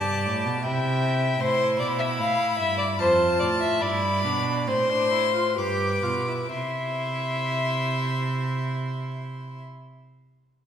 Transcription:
Already playing: cello G2, viola G4, violin D5 A5
0.26 cello A2
0.45 cello B2
0.63 cello C3, viola E4, violin E5 G5
1.40 cello A2, viola E4, violin C5 C6
1.79 cello B2, violin D5 B5
1.99 violin E5
2.18 cello A2, violin F5
2.59 cello G2, violin E5
2.78 violin D5
2.99 cello F2, viola F4, violin C5 A5
3.40 cello A2, violin D5
3.61 violin E5
3.81 cello G2, viola E4, violin D5 B5
4.24 cello B2, viola D4
4.67 cello A2, viola C4, violin C5 C6
4.89 viola D4
5.11 viola E4
5.34 viola F4
5.56 cello G2, viola G4, violin B4 D6
6.03 cello B2, viola F4
6.27 viola E4
6.51 cello C3, viola E4, violin E5 C6

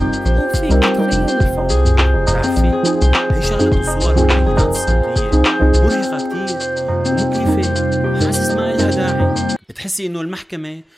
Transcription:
Already playing: analog synth bass F1, synth stab G3 C4 D#4 C5, harp C4 F4 G4 C5
0.13 shaker
0.25 analog synth bass A#1, harp C5, shaker
0.54 harp F4, kick, shaker
0.69 analog synth bass C2, synth stab G3 C4 D#4 A#4, harp C4, shaker
0.83 clap, shaker
0.98 synth stab G3 C4 D#4 A#4, harp G4
1.12 analog synth bass F1, shaker
1.28 harp C5, shaker
1.40 analog synth bass F1, kick, shaker
1.57 tabla tin
1.69 analog synth bass C2, harp G#4, shaker
1.85 tabla ge, shaker
1.98 harp C5, clap, shaker
2.14 analog synth bass F1, tabla tin
2.27 analog synth bass F1, harp F4, tabla na, tabla ge, shaker
2.43 harp C4, shaker
2.56 analog synth bass A#1, tabla tin, shaker
2.72 harp G#4
2.83 synth stab F3 C4 D#4, shaker
2.87 synth stab G#4
3.02 analog synth bass C2, harp C5, shaker
3.14 harp F4, clap, shaker
3.30 kick
3.43 analog synth bass F1, harp G#4, tabla na, tabla tin, shaker
3.58 synth stab F3 C4 D#4 G#4, tabla ge, shaker
3.72 analog synth bass F1, harp C5, kick, shaker
3.87 tabla na, tabla tin
4.00 analog synth bass C2, harp F4, shaker
4.16 synth stab F3 C4 D#4 G#4, harp C4, tabla ge, shaker
4.30 clap, shaker
4.45 analog synth bass F1, harp G#4, tabla tin
4.57 analog synth bass F1, synth stab F3 C4 D#4 A#4, kick, tabla na, tabla ge, shaker
4.75 harp C5, shaker
4.87 analog synth bass A#1, harp F4, shaker
5.04 tabla na
5.16 harp G#4, kick, shaker
5.31 analog synth bass C2, synth stab F3 C4 D#4 G#4, tabla na, shaker
5.45 harp C5, clap, shaker
5.59 analog synth bass C2, synth stab F3 C4 D#4 G#4
5.73 analog synth bass C2, harp F4, shaker
5.90 harp C4, shaker
6.02 ambient pad F2 C3 G3 A#3 D#4, harp F4, shaker
6.18 tabla tin, shaker
6.31 harp G4
6.48 shaker
6.60 harp C5, shaker
6.76 tabla tin, shaker
6.88 harp F4, tabla na, tabla ge
7.05 harp C4, shaker
7.17 tabla tin, shaker
7.34 harp G4, shaker
7.44 synth stab F2 G3 C4 D#4
7.49 synth stab A#4
7.63 harp C5, shaker
7.75 harp F4, shaker
7.92 shaker
8.04 harp G4, tabla na, tabla tin
8.19 synth stab F2 G3 C4 D#4 A#4, tabla ge, shaker
8.33 harp C5, shaker
8.49 tabla na, tabla tin, shaker
8.61 harp F4
8.77 synth stab F2 G3 C4 D#4 A#4, harp C4, tabla ge, shaker
8.92 shaker
9.07 harp G4, tabla tin, shaker
9.19 synth stab F2 G3 C4 D#4 C5, tabla na, tabla ge
9.36 harp C5, shaker
9.49 harp F4, shaker

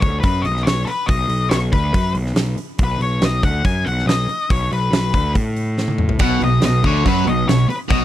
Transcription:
0.00 picked electric bass D2, lead electric guitar C#5, kick, open hi-hat
0.20 picked electric bass F#2, lead electric guitar B4, kick, open hi-hat
0.42 lead electric guitar D#5, open hi-hat
0.46 picked electric bass B1
0.57 snare
0.63 picked electric bass B1, lead electric guitar C#5, snare, open hi-hat
0.85 lead electric guitar A4 B4, muted picked electric bass stroke, open hi-hat
1.06 picked electric bass B1, lead electric guitar D#5, kick, open hi-hat
1.29 picked electric bass B1, open hi-hat
1.49 picked electric bass B1, lead electric guitar C#5, snare, open hi-hat
1.72 picked electric bass D2, lead electric guitar B4, kick, open hi-hat
1.94 picked electric bass F#2, kick, open hi-hat
2.15 picked electric bass B1, open hi-hat
2.26 snare
2.35 picked electric bass B1, snare, open hi-hat
2.57 muted picked electric bass stroke, open hi-hat
2.79 picked electric bass B1, kick, open hi-hat
2.84 lead electric guitar B4
2.99 picked electric bass B1, lead electric guitar C#5, open hi-hat
3.22 picked electric bass B1, lead electric guitar D#5, snare, open hi-hat
3.43 picked electric bass D2, lead electric guitar F#5, kick, open hi-hat
3.65 picked electric bass F#2, lead electric guitar G#5, kick, open hi-hat
3.85 picked electric bass B1, lead electric guitar F#5, open hi-hat
3.99 snare
4.06 picked electric bass B1, lead electric guitar D#5, snare, open hi-hat
4.29 muted picked electric bass stroke, open hi-hat
4.50 picked electric bass B1, lead electric guitar C#5, kick, open hi-hat
4.72 picked electric bass B1, lead electric guitar B4, open hi-hat
4.92 picked electric bass B1, snare, open hi-hat
5.13 picked electric bass D2, kick, open hi-hat
5.35 picked electric bass A2, kick, open hi-hat
5.56 open hi-hat
5.78 snare
5.88 high tom
5.98 mid tom
6.09 floor tom
6.19 picked electric bass B1, overdriven electric guitar B2, lead electric guitar F#5, kick, open hi-hat, crash
6.40 picked electric bass B1, overdriven electric guitar B2, lead electric guitar D#5, open hi-hat
6.61 picked electric bass B1, overdriven electric guitar B2, snare, open hi-hat
6.65 lead electric guitar D#5
6.83 picked electric bass D2, overdriven electric guitar D3, lead electric guitar C#5, kick, open hi-hat
7.06 picked electric bass F#2, overdriven electric guitar F#3, lead electric guitar B4, kick, open hi-hat
7.25 picked electric bass B1, overdriven electric guitar B2, lead electric guitar D#5, open hi-hat
7.48 picked electric bass B1, overdriven electric guitar B2, lead electric guitar C#5, snare, open hi-hat
7.68 lead electric guitar B4, muted picked electric bass stroke, muted overdriven electric guitar stroke, open hi-hat
7.89 picked electric bass B1, overdriven electric guitar B2, lead electric guitar D#5, kick, open hi-hat

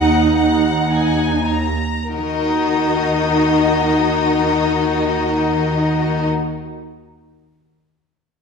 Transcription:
Already playing: cello section D#2, double bass section D#2, viola section D#4, violin section D#5 F#5
0.34 violin section F#5
0.92 violin section G#5
1.50 violin section A#5
2.12 double bass section D#2, cello section D#3, viola section D#4, violin section F#4 A#4 D#5

